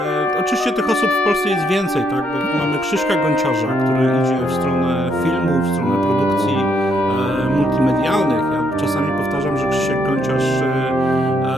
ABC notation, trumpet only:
X:1
M:4/4
L:1/16
Q:1/4=83
K:Cm
V:1 name="Trumpet"
d3 e d4 G4 B4 | c4 F2 G2 A3 z B2 c2 | =B4 G2 B2 c2 G2 G2 _B2 | d4 d4 c6 z2 |]